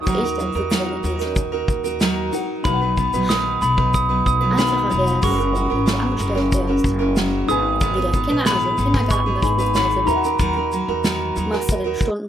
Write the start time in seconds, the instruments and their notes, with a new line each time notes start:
Already playing: felt piano D#4 F#4 A#4 F#5, glockenspiel D#6
0.07 upright bass D#2, steel-string acoustic guitar D#3 F#3 D#4 F#4 A#4, kick, shaker
0.23 steel-string acoustic guitar D#4 F#4 A#4
0.39 steel-string acoustic guitar F#3 D#4 F#4 A#4, shaker
0.55 upright bass E2, steel-string acoustic guitar D#4 F#4 A#4
0.70 steel-string acoustic guitar D#3 F#3 D#4 F#4 A#4, snare, shaker
1.03 upright bass D#2, steel-string acoustic guitar F#3 D#4 F#4 A#4, shaker
1.19 steel-string acoustic guitar D#4 F#4 A#4, snare
1.36 kick, shaker
1.52 steel-string acoustic guitar D#4 F#4 A#4
1.68 upright bass D#2, kick, shaker
1.84 steel-string acoustic guitar D#4 F#4 A#4, shaker
2.00 steel-string acoustic guitar D#3 F#3 D#4 F#4 A#4, snare, shaker
2.32 steel-string acoustic guitar F#3 D#4 F#4 A#4, felt piano D#4 F#4 A#4 F#5, shaker
2.63 upright bass B1, steel-string acoustic guitar B2 D#3 F#3 B3 D#4 B4, felt piano D#4 F#4 B4 F5, glockenspiel B5, kick, shaker
2.73 felt piano F#5
2.81 steel-string acoustic guitar F#3 B3 D#4 B4
2.97 steel-string acoustic guitar F#3 B3 D#4 B4, kick, shaker
3.13 upright bass A#1, steel-string acoustic guitar F#3 B3 D#4 B4, shaker
3.29 steel-string acoustic guitar D#3 F#3 B3 D#4 B4, glockenspiel D#6, snare, shaker
3.61 upright bass B1, steel-string acoustic guitar F#3 B3 D#4 B4, glockenspiel B5, shaker
3.77 steel-string acoustic guitar F#3 B3 D#4 B4, kick
3.94 glockenspiel D#6, kick, shaker
4.09 steel-string acoustic guitar F#3 B3 D#4 B4
4.26 upright bass B1, glockenspiel D#6, kick, shaker
4.40 steel-string acoustic guitar F#3 B3 D#4 B4
4.57 steel-string acoustic guitar B2 D#3 F#3 B3 D#4 B4, felt piano D#4 F#4 B4 F5, glockenspiel B5, snare, shaker
4.66 felt piano F#5
4.90 upright bass E1, steel-string acoustic guitar F#3 B3 D#4 B4, shaker
5.07 shaker
5.21 upright bass F#1, steel-string acoustic guitar F#3 G#3 C#4 F#4 A#4, felt piano C#4 G#4 A4, glockenspiel C#6, kick, shaker
5.25 felt piano F#5
5.31 felt piano A#4
5.38 steel-string acoustic guitar C#4 F#4 A#4
5.54 steel-string acoustic guitar G#3 C#4 F#4 A#4, shaker
5.70 upright bass G#1, steel-string acoustic guitar C#4 F#4 A#4
5.86 steel-string acoustic guitar F#3 G#3 C#4 F#4 A#4, snare, shaker
6.18 upright bass F#1, steel-string acoustic guitar G#3 C#4 F#4 A#4, shaker
6.35 steel-string acoustic guitar C#4 F#4 A#4, snare
6.52 kick, shaker
6.67 steel-string acoustic guitar C#4 F#4 A#4
6.84 upright bass F#1, kick, shaker
6.99 steel-string acoustic guitar C#4 F#4 A#4
7.16 steel-string acoustic guitar F#3 G#3 C#4 F#4 A#4, snare, shaker
7.47 upright bass G#1, steel-string acoustic guitar G#3 B3 D#4 B4, felt piano D#4 G#4 B4, glockenspiel D#6, shaker
7.51 felt piano G#5
7.81 steel-string acoustic guitar G#2 D#3 G#3 B3 D#4 B4, kick, shaker
7.97 steel-string acoustic guitar G#3 B3 D#4 B4
8.13 steel-string acoustic guitar G#3 B3 D#4 B4, kick, shaker
8.29 upright bass A#1, steel-string acoustic guitar G#3 B3 D#4 B4
8.45 steel-string acoustic guitar G#2 D#3 G#3 B3 D#4 B4, glockenspiel B5, snare, shaker
8.78 upright bass G#1, steel-string acoustic guitar G#3 B3 D#4 B4, shaker
8.94 steel-string acoustic guitar G#3 B3 D#4 B4, kick, snare
9.10 glockenspiel C#6, kick, shaker
9.26 steel-string acoustic guitar G#3 B3 D#4 B4
9.42 upright bass G#1, felt piano D#4 G#4 B4 G#5, glockenspiel B5, kick, shaker
9.59 steel-string acoustic guitar G#3 B3 D#4 B4, shaker
9.74 steel-string acoustic guitar G#2 D#3 G#3 B3 D#4 B4, glockenspiel B5, snare, shaker
10.05 upright bass D#2, steel-string acoustic guitar F#3 D#4 F#4, felt piano D#4 F#4 A#4, glockenspiel A#5, shaker
10.10 steel-string acoustic guitar A#4, felt piano E5
10.16 felt piano F#5
10.24 steel-string acoustic guitar D#4 F#4 A#4, shaker
10.39 upright bass D#2, steel-string acoustic guitar D#3 F#3 D#4 F#4 A#4, kick, shaker
10.56 steel-string acoustic guitar D#4 F#4 A#4
10.72 steel-string acoustic guitar F#3 D#4 F#4 A#4, shaker
10.88 upright bass E2, steel-string acoustic guitar D#4 F#4 A#4
11.04 steel-string acoustic guitar D#3 F#3 D#4 F#4 A#4, snare, shaker
11.36 upright bass D#2, steel-string acoustic guitar F#3 D#4 F#4 A#4, shaker
11.52 steel-string acoustic guitar D#4 F#4 A#4, snare
11.69 kick, shaker
11.84 steel-string acoustic guitar D#4 F#4 A#4
12.01 upright bass D#2, kick, shaker